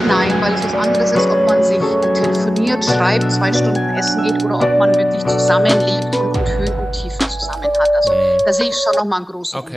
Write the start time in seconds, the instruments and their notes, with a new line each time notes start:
Already playing: grand piano F#3 C#4 G#4 A4, analog synth pad F#3 A3 F#4, harp A4 B4 D5 E5 F#5, downlifter
0.07 grand piano F#3 C#4 G#4 B4
0.30 harp G#5, closed hi-hat
0.51 harp E5
0.62 closed hi-hat
0.73 harp D5
0.84 closed hi-hat
0.95 closed hi-hat
1.15 grand piano F#3 C#4 G#4 B4, harp C#5, closed hi-hat
1.49 closed hi-hat
1.80 grand piano F#3 C#4 G#4 A4, harp C#5
2.02 harp G#5, closed hi-hat
2.23 grand piano F#3 A3 C#4 G#4, harp G#4, closed hi-hat
2.35 closed hi-hat
2.57 closed hi-hat
2.67 harp A4, closed hi-hat
2.88 grand piano B2 B3 F#4 D5, analog synth pad B2 F#3 D4, harp F#5, closed hi-hat
3.21 harp E5, closed hi-hat
3.32 harp F#5
3.53 grand piano B2 B3 F#4 D5
3.75 harp G#5, closed hi-hat
3.97 harp F#5
4.08 closed hi-hat
4.18 harp E5
4.29 closed hi-hat
4.40 closed hi-hat
4.60 grand piano B2 B3 F#4 D5, harp D5, closed hi-hat
4.94 closed hi-hat
5.25 grand piano B2 B3 F#4 A4, harp D5
5.48 harp F#5, closed hi-hat
5.68 grand piano B2 B3 F#4 D5, harp A4, snare, clap, closed hi-hat
5.80 closed hi-hat
6.02 closed hi-hat
6.13 harp B4, snare, closed hi-hat
6.34 harp F#5, closed hi-hat, impact
6.67 harp E5, closed hi-hat
6.77 harp F#5
7.20 harp G#5, snare, clap, closed hi-hat
7.42 harp E5
7.53 closed hi-hat
7.64 harp D5
7.75 closed hi-hat
7.85 closed hi-hat
8.07 harp C#5, closed hi-hat
8.39 closed hi-hat
8.61 cross-stick
8.72 harp C#5
8.93 harp G#5, closed hi-hat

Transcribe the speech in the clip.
Nein, weil es was anderes ist, ob man sich äh, telefoniert, schreibt, zwei mm. Stunden essen geht oder ob man wirklich zusammenlebt und, und Höhen und Tiefen zusammen hat. Also mm. da sehe ich schon nochmal einen großen okay.